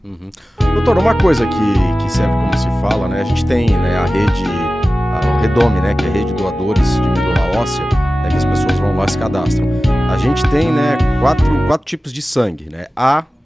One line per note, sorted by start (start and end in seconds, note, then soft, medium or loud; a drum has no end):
0.60 1.72 E1 medium
0.60 0.99 E3 medium
0.60 0.99 B3 medium
0.60 0.99 D#4 medium
0.60 1.01 G#4 medium
0.60 0.97 G#4 medium
0.60 kick medium
0.60 closed hi-hat medium
0.98 1.36 B3 soft
0.98 1.38 D#4 soft
0.98 1.37 G#4 soft
0.98 1.40 A#4 loud
0.98 closed hi-hat soft
1.20 kick medium
1.20 cross-stick medium
1.36 1.75 E3 medium
1.36 1.76 B3 medium
1.36 1.77 D#4 medium
1.36 1.79 G#4 medium
1.36 cross-stick medium
1.36 closed hi-hat medium
1.40 1.74 G#4 medium
1.75 2.06 G#1 medium
1.75 2.13 B3 soft
1.75 3.31 E4 medium
1.75 2.14 G#4 soft
1.75 kick medium
1.75 closed hi-hat soft
2.13 2.45 B1 medium
2.13 2.52 E3 medium
2.13 2.53 B3 medium
2.13 2.50 G#4 medium
2.13 closed hi-hat medium
2.51 3.14 B1 medium
2.51 2.90 B3 soft
2.51 2.90 G#4 soft
2.51 cross-stick medium
2.51 closed hi-hat soft
2.89 3.29 E3 medium
2.89 3.30 B3 medium
2.89 3.27 G#4 medium
2.89 cross-stick medium
2.89 closed hi-hat medium
3.28 3.60 E1 medium
3.28 3.67 B3 soft
3.28 3.68 D#4 soft
3.28 3.67 G#4 medium
3.28 closed hi-hat medium
3.67 4.80 F#1 medium
3.67 4.06 F#3 medium
3.67 4.07 A#3 medium
3.67 4.05 C#4 medium
3.67 4.03 G#4 medium
3.67 4.10 G#4 medium
3.67 kick medium
3.67 closed hi-hat medium
4.04 4.43 A#3 soft
4.04 4.44 C#4 soft
4.04 4.44 G#4 soft
4.04 4.48 A#4 medium
4.04 closed hi-hat soft
4.27 kick medium
4.27 cross-stick medium
4.43 4.83 F#3 medium
4.43 4.83 A#3 medium
4.43 4.83 C#4 medium
4.43 4.81 G#4 medium
4.43 4.87 G#4 medium
4.43 cross-stick medium
4.43 closed hi-hat medium
4.82 5.15 A#1 medium
4.82 5.21 A#3 soft
4.82 5.22 C#4 soft
4.82 6.39 F#4 medium
4.82 5.21 G#4 soft
4.82 kick medium
4.82 closed hi-hat medium
5.21 5.53 C#2 medium
5.21 5.60 F#3 medium
5.21 5.61 A#3 medium
5.21 5.60 C#4 medium
5.21 5.58 G#4 medium
5.21 closed hi-hat medium
5.59 6.37 C#2 medium
5.59 5.98 A#3 soft
5.59 5.99 C#4 soft
5.59 5.99 G#4 soft
5.59 cross-stick medium
5.59 closed hi-hat soft
5.98 6.37 F#3 medium
5.98 6.38 A#3 medium
5.98 6.37 C#4 medium
5.98 6.35 G#4 medium
5.98 cross-stick medium
5.98 closed hi-hat medium
6.36 6.68 A#1 medium
6.36 6.77 A#3 soft
6.36 6.76 C#4 medium
6.36 6.75 G#4 medium
6.36 closed hi-hat medium
6.71 6.80 A#4 medium
6.76 7.88 B1 loud
6.76 7.15 B2 medium
6.76 7.15 F#3 medium
6.76 7.15 C#4 medium
6.76 7.12 D#4 medium
6.76 7.15 G#4 medium
6.76 kick loud
6.76 closed hi-hat medium
7.14 7.53 C#4 soft
7.14 7.53 D#4 soft
7.14 7.57 A#4 loud
7.14 closed hi-hat soft
7.18 7.53 F#3 soft
7.36 kick medium
7.36 cross-stick medium
7.52 7.91 B2 medium
7.52 7.92 F#3 medium
7.52 7.92 C#4 medium
7.52 7.89 D#4 medium
7.52 7.94 G#4 medium
7.52 cross-stick medium
7.52 closed hi-hat medium
7.91 8.31 C#2 medium
7.91 8.29 F#3 soft
7.91 8.30 C#4 soft
7.91 8.30 D#4 soft
7.91 9.47 F#4 medium
7.91 kick medium
7.91 closed hi-hat soft
8.29 8.61 F#1 medium
8.29 8.68 B2 medium
8.29 8.69 F#3 medium
8.29 8.69 C#4 medium
8.29 8.67 D#4 medium
8.29 closed hi-hat medium
8.68 9.30 F#1 medium
8.68 9.06 F#3 soft
8.68 9.08 C#4 soft
8.68 9.07 D#4 soft
8.68 cross-stick medium
8.68 closed hi-hat soft
9.06 9.45 B2 medium
9.06 9.46 F#3 medium
9.06 9.46 C#4 medium
9.06 9.44 D#4 medium
9.06 cross-stick medium
9.06 closed hi-hat medium
9.45 9.77 A#1 medium
9.45 9.84 C#4 medium
9.45 9.84 D#4 medium
9.45 closed hi-hat medium
9.49 9.84 F#3 soft
9.84 10.64 B1 medium
9.84 10.23 B2 medium
9.84 10.23 F#3 medium
9.84 10.23 C#4 medium
9.84 10.21 D#4 medium
9.84 10.27 G#4 medium
9.84 kick loud
9.84 closed hi-hat medium
10.22 10.62 C#4 soft
10.22 10.61 D#4 soft
10.22 closed hi-hat soft
10.26 10.61 F#3 soft
10.26 10.62 F#4 medium
10.44 kick medium
10.44 cross-stick medium
10.61 11.00 B2 medium
10.61 10.93 B2 medium
10.61 11.00 F#3 medium
10.61 11.00 C#4 medium
10.61 11.42 F#4 medium
10.61 closed hi-hat medium
10.65 10.98 D#4 medium
10.99 11.31 B1 medium
10.99 11.37 F#3 soft
10.99 11.38 C#4 soft
10.99 11.38 D#4 soft
10.99 kick medium
10.99 closed hi-hat medium
11.38 11.70 F#1 medium
11.38 11.71 B2 medium
11.38 11.71 F#3 medium
11.38 11.71 C#4 medium
11.38 11.71 D#4 medium
11.38 11.71 A#4 loud
11.38 kick medium
11.38 closed hi-hat medium